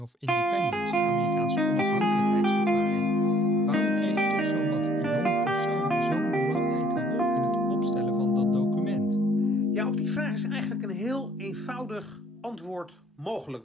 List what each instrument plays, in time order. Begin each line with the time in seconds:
0.28 ambient pad D#3 G#3 C4 F4, clean electric guitar F4
0.73 clean electric guitar G#4
0.93 clean electric guitar F4
1.57 clean electric guitar D#4
1.79 clean electric guitar G4
2.01 clean electric guitar G#4
2.44 clean electric guitar G4
2.67 clean electric guitar F4
3.74 ambient pad A#3 G4 D5, clean electric guitar D#4
4.17 clean electric guitar G4
4.39 clean electric guitar D#4
5.04 clean electric guitar D4
5.25 clean electric guitar F4
5.47 ambient pad D#3 C4 G4, clean electric guitar G4
5.91 clean electric guitar F4
6.12 clean electric guitar D#4
6.33 clean electric guitar G4
6.55 clean electric guitar F4
6.97 clean electric guitar D#4
7.19 ambient pad D#3 G#3 C4 F4, clean electric guitar F4